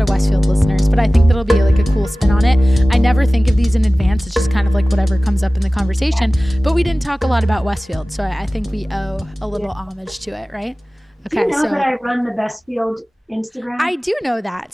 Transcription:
0.07 1.11 G#1 loud
0.07 closed hi-hat medium
0.43 closed hi-hat soft
0.62 kick loud
0.79 closed hi-hat medium
1.14 1.31 D#2 loud
1.14 kick loud
1.14 closed hi-hat soft
1.50 1.82 C2 loud
1.50 cross-stick medium
1.50 closed hi-hat medium
1.69 kick medium
1.86 2.03 G#1 medium
1.86 closed hi-hat soft
2.21 2.90 C2 loud
2.21 kick loud
2.21 closed hi-hat medium
2.40 closed hi-hat soft
2.76 kick medium
2.76 closed hi-hat soft
2.93 3.97 C2 loud
2.93 closed hi-hat medium
3.48 kick loud
3.48 closed hi-hat soft
3.64 closed hi-hat medium
3.83 closed hi-hat soft
4.00 4.17 C2 medium
4.00 kick loud
4.19 closed hi-hat soft
4.36 5.76 C2 medium
4.36 cross-stick medium
4.36 closed hi-hat medium
4.91 closed hi-hat soft
5.07 closed hi-hat medium
5.26 closed hi-hat soft
5.62 closed hi-hat soft
5.79 6.83 C2 loud
5.79 closed hi-hat medium
5.97 closed hi-hat soft
6.33 kick loud
6.33 closed hi-hat soft
6.50 closed hi-hat medium
6.69 closed hi-hat soft
6.86 7.03 G1 medium
6.86 kick loud
7.05 closed hi-hat soft
7.21 7.53 D#2 loud
7.21 cross-stick medium
7.21 closed hi-hat medium
7.41 closed hi-hat soft
7.57 7.74 C2 medium
7.77 closed hi-hat soft
7.93 8.61 G#1 medium
7.93 kick loud
7.93 closed hi-hat soft
8.12 closed hi-hat soft
8.47 kick medium
8.47 closed hi-hat soft
8.64 9.68 G#1 loud
8.64 closed hi-hat medium
9.19 kick loud
9.19 closed hi-hat soft
9.36 closed hi-hat medium
9.55 closed hi-hat soft
9.71 9.88 G#1 medium
9.71 kick loud
9.91 closed hi-hat soft
10.07 11.47 G#1 medium
10.07 cross-stick medium
10.07 closed hi-hat soft
10.62 closed hi-hat soft
10.79 closed hi-hat soft
10.98 closed hi-hat soft
11.34 closed hi-hat soft
11.50 12.54 G#1 loud
11.50 closed hi-hat soft
11.70 closed hi-hat soft
12.05 kick medium
12.05 closed hi-hat soft
12.22 closed hi-hat soft
12.41 closed hi-hat soft
12.57 12.74 D#2 medium
12.57 kick medium
12.77 closed hi-hat soft
12.93 13.10 C2 medium
12.93 cross-stick medium
12.93 closed hi-hat soft
13.13 closed hi-hat soft
13.29 13.45 D#1 medium
13.48 13.63 C2 medium
13.48 closed hi-hat soft

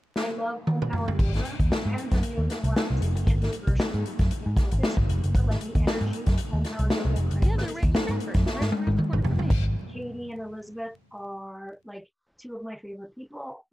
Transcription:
0.16 snare medium
0.67 mid tom medium
0.82 mid tom medium
0.93 floor tom medium
1.08 floor tom medium
1.19 1.39 G#1 loud
1.19 kick loud
1.19 crash medium
1.34 snare soft
1.34 closed hi-hat soft
1.45 closed hi-hat medium
1.60 1.69 D#2 medium
1.60 kick medium
1.60 closed hi-hat soft
1.71 muted picked electric bass stroke soft
1.71 snare loud
1.85 1.94 G#2 medium
1.98 closed hi-hat medium
2.11 2.21 F#2 medium
2.11 kick medium
2.11 snare soft
2.11 closed hi-hat medium
2.23 closed hi-hat medium
2.38 2.46 D#2 medium
2.50 snare soft
2.50 closed hi-hat medium
2.64 2.72 C2 medium
2.64 closed hi-hat soft
2.76 snare loud
2.90 2.99 C2 medium
3.01 3.15 F1 medium
3.01 closed hi-hat medium
3.15 3.24 F#1 medium
3.15 closed hi-hat medium
3.27 3.47 G#1 medium
3.27 kick loud
3.27 closed hi-hat medium
3.42 snare soft
3.42 closed hi-hat soft
3.53 closed hi-hat medium
3.67 3.76 C2 medium
3.67 kick medium
3.67 closed hi-hat soft
3.79 muted picked electric bass stroke soft
3.79 snare loud
3.93 4.03 G#2 medium
3.93 closed hi-hat soft
4.06 closed hi-hat medium
4.19 4.28 F#2 medium
4.19 kick medium
4.19 snare soft
4.19 closed hi-hat medium
4.31 muted picked electric bass stroke soft
4.31 closed hi-hat medium
4.46 4.55 G#2 medium
4.57 kick loud
4.57 snare soft
4.57 closed hi-hat medium
4.71 4.81 G#1 medium
4.71 closed hi-hat medium
4.83 snare loud
4.97 5.06 G#1 medium
4.97 kick medium
5.09 5.20 F1 medium
5.09 closed hi-hat medium
5.24 5.33 F#1 medium
5.24 closed hi-hat medium
5.35 5.55 G#1 medium
5.35 kick loud
5.35 closed hi-hat medium
5.50 snare soft
5.61 closed hi-hat medium
5.75 5.84 D#2 medium
5.75 kick medium
5.75 closed hi-hat soft
5.87 muted picked electric bass stroke soft
5.87 snare loud
6.01 6.10 G#2 medium
6.01 closed hi-hat soft
6.13 closed hi-hat medium
6.26 6.36 F#2 medium
6.26 kick medium
6.26 snare soft
6.26 closed hi-hat medium
6.38 closed hi-hat medium
6.53 6.62 D#2 medium
6.65 snare soft
6.65 closed hi-hat medium
6.79 6.88 C2 medium
6.79 closed hi-hat soft
6.90 snare loud
7.05 7.14 C2 medium
7.16 7.28 F1 medium
7.16 closed hi-hat medium
7.31 7.43 F#1 medium
7.31 closed hi-hat medium
7.42 7.63 G#1 loud
7.42 kick loud
7.42 closed hi-hat medium
7.58 snare soft
7.68 closed hi-hat medium
7.83 7.92 D#2 medium
7.83 kick medium
7.83 closed hi-hat soft
7.95 muted picked electric bass stroke soft
7.95 snare loud
8.08 8.18 G#2 medium
8.08 closed hi-hat soft
8.20 closed hi-hat medium
8.34 8.44 F#2 medium
8.34 kick medium
8.34 snare soft
8.34 closed hi-hat medium
8.46 muted picked electric bass stroke soft
8.46 snare medium
8.61 8.70 G#2 medium
8.61 snare soft
8.72 high tom medium
8.87 8.96 G#1 medium
8.87 high tom medium
8.99 mid tom medium
9.13 9.22 G#1 medium
9.13 mid tom medium
9.23 9.38 F1 medium
9.23 floor tom medium
9.38 9.47 F#1 medium
9.38 floor tom medium
9.50 9.74 G#1 medium
9.50 kick loud
9.50 crash medium

